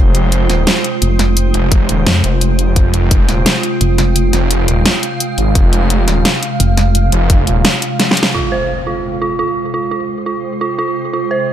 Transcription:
0.00 0.48 F1 loud
0.00 8.30 C3 medium
0.00 8.30 G#3 medium
0.00 8.30 F4 medium
0.00 2.74 C5 medium
0.15 closed hi-hat medium
0.32 closed hi-hat medium
0.50 0.66 D#1 loud
0.50 snare soft
0.50 closed hi-hat medium
0.67 snare loud
0.67 closed hi-hat medium
0.84 closed hi-hat medium
1.02 1.53 F1 loud
1.02 closed hi-hat medium
1.19 snare soft
1.19 closed hi-hat medium
1.37 closed hi-hat medium
1.54 1.88 F1 loud
1.54 closed hi-hat medium
1.72 kick loud
1.72 closed hi-hat medium
1.89 2.05 D#1 medium
1.89 closed hi-hat medium
2.07 2.23 F2 loud
2.07 snare loud
2.07 closed hi-hat medium
2.24 2.75 F1 loud
2.24 closed hi-hat medium
2.41 closed hi-hat medium
2.59 closed hi-hat medium
2.76 3.27 F1 loud
2.76 8.32 F5 medium
2.76 kick loud
2.76 closed hi-hat medium
2.94 closed hi-hat medium
3.11 kick loud
3.11 closed hi-hat medium
3.29 3.45 D#1 loud
3.29 snare soft
3.29 closed hi-hat medium
3.46 snare loud
3.46 closed hi-hat medium
3.63 closed hi-hat medium
3.81 4.32 F1 loud
3.81 closed hi-hat medium
3.98 snare soft
3.98 closed hi-hat medium
4.16 closed hi-hat medium
4.33 4.67 F1 medium
4.33 snare soft
4.33 closed hi-hat medium
4.51 closed hi-hat medium
4.68 4.84 D#1 medium
4.68 closed hi-hat medium
4.86 snare loud
4.86 closed hi-hat medium
5.03 closed hi-hat medium
5.20 closed hi-hat medium
5.38 5.54 G#1 loud
5.38 closed hi-hat medium
5.55 6.06 F1 loud
5.55 kick loud
5.55 closed hi-hat medium
5.73 closed hi-hat medium
5.90 closed hi-hat loud
6.08 6.24 D#1 loud
6.08 snare soft
6.08 closed hi-hat medium
6.25 snare loud
6.25 closed hi-hat medium
6.43 closed hi-hat medium
6.60 7.11 F1 loud
6.60 closed hi-hat medium
6.77 snare soft
6.77 closed hi-hat medium
6.95 closed hi-hat loud
7.12 7.46 F1 loud
7.12 closed hi-hat medium
7.30 kick loud
7.30 closed hi-hat loud
7.47 7.63 D#1 loud
7.47 closed hi-hat medium
7.65 snare loud
7.65 closed hi-hat loud
7.82 closed hi-hat medium
8.00 snare medium
8.00 closed hi-hat loud
8.11 snare medium
8.17 closed hi-hat medium
8.23 snare medium
8.34 11.52 C3 medium
8.34 11.52 G#3 medium
8.34 8.49 F4 medium
8.34 11.52 F4 medium
8.34 11.52 C5 medium
8.34 impact medium
8.52 8.66 C5 medium
8.87 9.01 F4 medium
9.22 9.31 F4 medium
9.39 9.48 F4 medium
9.74 9.88 F4 medium
9.91 10.01 F4 medium
10.26 10.40 F4 medium
10.61 10.71 F4 medium
10.79 10.88 F4 loud
11.13 11.28 F4 medium
11.31 11.45 C5 medium

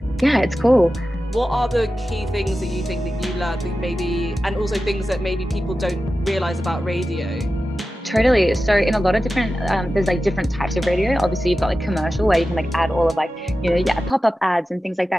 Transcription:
0.00 0.78 C#2 loud
0.00 0.14 C#3 medium
0.00 0.14 E3 medium
0.00 0.94 E3 medium
0.00 0.15 G#3 loud
0.00 0.15 B3 medium
0.00 0.94 C#4 medium
0.00 0.97 C#4 medium
0.00 0.16 D#4 loud
0.00 0.97 A#4 medium
0.00 2.44 B4 medium
0.00 kick medium
0.19 finger snap loud
0.19 closed hi-hat medium
0.56 0.95 C#3 medium
0.56 0.95 E3 medium
0.56 0.95 G#3 medium
0.56 0.96 B3 medium
0.56 0.96 D#4 medium
0.56 closed hi-hat medium
0.76 0.94 B1 loud
0.95 2.43 G#1 loud
0.95 2.45 G#3 medium
0.95 2.45 F#4 medium
0.95 closed hi-hat medium
0.95 high tom medium
1.14 high tom medium
1.33 1.51 D#5 medium
1.33 closed hi-hat medium
1.52 1.70 E5 medium
1.52 mid tom medium
1.71 2.08 D#4 medium
1.71 2.07 B4 medium
1.71 1.89 F#5 medium
1.71 closed hi-hat medium
1.71 mid tom medium
1.91 2.08 F#5 medium
2.08 2.28 C#4 medium
2.08 2.27 A#4 medium
2.08 2.45 G#5 medium
2.08 closed hi-hat medium
2.08 floor tom medium
2.28 2.65 B3 medium
2.28 2.64 G#4 medium
2.28 floor tom medium
2.46 4.33 G#1 loud
2.46 3.18 B2 loud
2.46 3.18 F#3 loud
2.46 7.75 G#3 medium
2.46 3.19 G#3 loud
2.46 3.19 A#3 loud
2.46 3.20 D#4 loud
2.46 5.48 F#4 medium
2.46 5.48 G#4 medium
2.46 kick loud
2.46 closed hi-hat medium
2.46 crash loud
2.85 3.58 D#5 medium
2.85 closed hi-hat medium
3.23 snare loud
3.23 closed hi-hat medium
3.60 4.56 B2 medium
3.60 4.56 F#3 medium
3.60 4.57 G#3 medium
3.60 4.57 A#3 medium
3.60 4.57 D#4 medium
3.60 closed hi-hat medium
3.99 4.72 G#5 medium
3.99 closed hi-hat medium
4.37 5.47 G#1 loud
4.37 kick loud
4.37 closed hi-hat medium
4.75 snare loud
4.75 closed hi-hat medium
5.12 closed hi-hat medium
5.50 5.90 A#1 loud
5.50 6.22 C#3 loud
5.50 6.22 E3 loud
5.50 6.23 G#3 loud
5.50 6.23 A#3 loud
5.50 8.52 C#4 medium
5.50 6.23 E4 loud
5.50 7.76 A#4 medium
5.50 kick loud
5.50 closed hi-hat medium
5.89 6.07 B1 loud
5.89 closed hi-hat medium
6.08 7.37 E2 loud
6.08 kick loud
6.26 snare loud
6.26 closed hi-hat medium
6.64 7.12 C#3 medium
6.64 7.12 E3 medium
6.64 7.13 G#3 medium
6.64 7.13 A#3 medium
6.64 7.14 C#4 loud
6.64 closed hi-hat medium
7.02 closed hi-hat medium
7.40 7.77 C#2 loud
7.40 7.78 C#3 medium
7.40 7.79 E3 medium
7.40 7.79 G#3 medium
7.40 7.79 A#3 medium
7.40 7.80 E4 medium
7.40 kick loud
7.40 closed hi-hat medium
7.78 8.54 F3 medium
7.78 8.54 B4 medium
7.78 snare loud
7.78 closed hi-hat medium
8.16 8.53 C#2 loud
8.16 8.40 C#3 medium
8.16 8.41 F3 medium
8.16 8.41 G#3 medium
8.16 8.41 B3 medium
8.16 8.42 D#4 medium
8.16 8.89 C#5 medium
8.16 kick medium
8.16 closed hi-hat medium
8.54 10.40 F#1 loud
8.54 9.26 C#3 loud
8.54 11.55 E3 medium
8.54 11.55 F#3 medium
8.54 9.26 F#3 loud
8.54 9.26 G#3 loud
8.54 9.27 A#3 loud
8.54 9.27 E4 loud
8.54 11.55 A#4 medium
8.54 kick loud
8.54 closed hi-hat medium
8.93 closed hi-hat medium
9.30 snare loud
9.30 closed hi-hat medium
9.68 10.63 C#3 medium
9.68 10.64 F#3 medium
9.68 10.64 G#3 medium
9.68 10.64 A#3 medium
9.68 10.65 D#4 medium
9.68 closed hi-hat medium
10.06 closed hi-hat medium
10.44 11.54 A#1 loud
10.44 kick loud
10.44 closed hi-hat medium
10.82 11.55 E5 medium
10.82 snare loud
10.82 closed hi-hat medium
11.20 11.92 D#5 medium
11.20 closed hi-hat medium
11.58 12.13 C#2 loud
11.58 12.29 C#3 loud
11.58 12.30 E3 loud
11.58 13.09 E3 medium
11.58 12.30 G#3 loud
11.58 12.30 B3 loud
11.58 13.09 C#4 medium
11.58 12.31 D#4 loud
11.58 14.10 C#5 medium
11.58 kick loud
11.58 closed hi-hat medium
11.97 closed hi-hat medium
12.15 12.93 C#2 loud
12.15 kick loud
12.34 12.53 A#3 medium
12.34 12.53 F#4 medium
12.34 snare loud
12.34 closed hi-hat medium
12.54 12.90 B3 medium
12.54 12.90 G#4 medium
12.72 closed hi-hat medium
12.91 13.09 B1 loud
12.91 13.28 D#4 medium
12.91 13.28 B4 medium
13.10 14.10 G#3 medium
13.10 14.10 F#4 medium
13.10 13.83 G#5 medium
13.10 closed hi-hat medium
13.48 14.10 G#1 loud
13.48 13.96 B2 medium
13.48 13.96 F#3 medium
13.48 13.96 G#3 medium
13.48 13.97 A#3 medium
13.48 13.97 D#4 medium
13.48 kick loud
13.48 closed hi-hat medium
13.68 cross-stick loud
13.86 snare loud
13.86 closed hi-hat medium

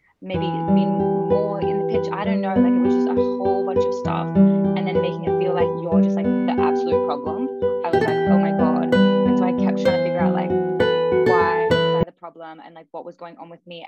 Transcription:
0.34 2.21 E3 soft
0.68 1.18 G3 soft
0.99 1.49 G4 soft
1.30 1.80 B4 soft
1.62 2.12 G4 soft
1.94 2.44 B4 soft
2.24 2.74 G3 soft
2.56 3.05 B3 soft
2.85 3.33 G4 soft
3.17 3.64 B4 soft
3.45 3.93 G4 soft
3.76 4.24 B4 soft
4.05 5.88 E3 soft
4.35 4.84 G3 soft
4.64 5.14 G4 soft
4.95 5.46 B4 soft
5.27 5.79 G4 soft
5.60 6.12 B4 soft
5.92 6.44 G3 soft
6.24 6.77 B3 soft
6.58 7.11 G4 soft
6.92 7.47 B4 soft
7.26 7.82 G4 soft
7.62 7.95 B4 soft
7.93 9.83 E3 soft
7.93 8.01 G4 soft
8.01 8.07 A4 soft
8.08 8.88 G4 soft
8.26 8.79 G3 soft
8.59 9.11 B3 soft
8.92 9.45 G3 soft
8.92 9.84 B4 soft
9.25 9.76 B3 soft
9.58 9.88 G3 soft
9.85 11.67 E3 soft
9.85 10.75 C5 soft
10.19 10.68 F#3 soft
10.50 10.99 F#4 soft
10.80 11.28 A4 soft
10.80 11.22 B4 soft
11.12 11.60 F#4 soft
11.26 11.68 A4 soft
11.41 11.71 A4 soft
11.70 12.03 E3 soft
11.70 12.03 B4 medium

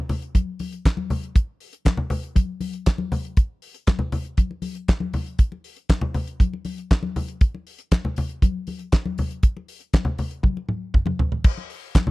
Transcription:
0.09 open hi-hat medium
0.09 low conga medium
0.22 closed hi-hat soft
0.35 kick medium
0.35 closed hi-hat medium
0.35 high conga medium
0.59 open hi-hat medium
0.59 high conga medium
0.72 closed hi-hat soft
0.85 kick loud
0.85 snare medium
0.85 clap medium
0.85 closed hi-hat medium
0.85 muted conga soft
0.97 muted conga soft
0.97 high conga medium
1.10 open hi-hat medium
1.10 low conga medium
1.23 closed hi-hat soft
1.35 kick loud
1.35 closed hi-hat medium
1.35 muted conga soft
1.60 open hi-hat medium
1.73 closed hi-hat soft
1.85 kick loud
1.85 snare loud
1.85 clap medium
1.85 closed hi-hat medium
1.85 muted conga soft
1.85 high conga medium
1.97 muted conga soft
1.97 low conga medium
2.10 open hi-hat medium
2.10 low conga medium
2.23 closed hi-hat soft
2.36 kick loud
2.36 closed hi-hat medium
2.36 high conga medium
2.60 open hi-hat medium
2.60 high conga medium
2.73 closed hi-hat soft
2.86 kick loud
2.86 snare loud
2.86 clap medium
2.86 closed hi-hat medium
2.86 muted conga soft
2.98 muted conga soft
2.98 high conga medium
3.12 open hi-hat medium
3.12 low conga medium
3.25 closed hi-hat soft
3.37 kick loud
3.37 closed hi-hat medium
3.37 muted conga soft
3.62 open hi-hat medium
3.74 closed hi-hat soft
3.87 kick loud
3.87 snare loud
3.87 clap medium
3.87 closed hi-hat medium
3.87 muted conga soft
3.87 high conga medium
3.99 muted conga soft
3.99 low conga medium
4.12 open hi-hat medium
4.12 low conga medium
4.25 closed hi-hat soft
4.37 kick medium
4.37 closed hi-hat medium
4.37 high conga medium
4.51 muted conga soft
4.62 open hi-hat medium
4.62 high conga medium
4.75 closed hi-hat soft
4.88 kick medium
4.88 snare medium
4.88 clap medium
4.88 closed hi-hat medium
5.00 muted conga soft
5.00 high conga medium
5.13 open hi-hat medium
5.13 low conga medium
5.26 closed hi-hat soft
5.39 kick loud
5.39 closed hi-hat medium
5.39 muted conga soft
5.52 muted conga soft
5.64 open hi-hat medium
5.76 closed hi-hat soft
5.89 kick loud
5.89 snare loud
5.89 clap medium
5.89 closed hi-hat medium
5.89 high conga medium
6.01 low conga medium
6.14 open hi-hat medium
6.14 low conga medium
6.27 closed hi-hat soft
6.40 kick loud
6.40 closed hi-hat medium
6.40 high conga medium
6.53 muted conga soft
6.65 open hi-hat medium
6.65 high conga medium
6.78 closed hi-hat soft
6.91 kick loud
6.91 snare loud
6.91 clap medium
6.91 closed hi-hat medium
7.03 muted conga soft
7.03 high conga medium
7.16 open hi-hat medium
7.16 low conga medium
7.28 closed hi-hat soft
7.41 kick loud
7.41 closed hi-hat medium
7.41 muted conga soft
7.55 muted conga soft
7.67 open hi-hat medium
7.79 closed hi-hat soft
7.91 kick loud
7.91 snare loud
7.91 clap medium
7.91 closed hi-hat medium
7.91 high conga medium
8.05 low conga medium
8.16 open hi-hat medium
8.16 low conga medium
8.29 closed hi-hat soft
8.42 kick loud
8.42 closed hi-hat medium
8.42 muted conga soft
8.42 high conga medium
8.67 open hi-hat medium
8.67 high conga medium
8.79 closed hi-hat soft
8.92 kick loud
8.92 snare medium
8.92 clap medium
8.92 closed hi-hat medium
9.06 muted conga soft
9.06 high conga medium
9.18 open hi-hat medium
9.18 low conga medium
9.31 closed hi-hat soft
9.43 kick loud
9.43 closed hi-hat medium
9.57 muted conga soft
9.68 open hi-hat medium
9.80 closed hi-hat soft
9.93 kick loud
9.93 snare loud
9.93 clap medium
9.93 closed hi-hat medium
9.93 muted conga soft
9.93 high conga medium
10.05 muted conga soft
10.05 low conga medium
10.18 open hi-hat medium
10.18 low conga medium
10.31 closed hi-hat soft
10.43 kick loud
10.43 high tom medium
10.43 high conga medium
10.57 muted conga soft
10.69 mid tom medium
10.69 high conga medium
10.94 kick loud
10.94 mid tom medium
11.06 mid tom medium
11.06 muted conga soft
11.06 high conga medium
11.19 floor tom medium
11.19 low conga medium
11.32 floor tom medium
11.44 kick loud
11.44 crash loud
11.44 muted conga soft
11.58 muted conga soft
11.70 open hi-hat medium
11.95 kick loud
11.95 snare loud
11.95 clap loud
11.95 closed hi-hat medium
11.95 muted conga soft
11.95 high conga medium
12.07 muted conga soft
12.07 low conga medium

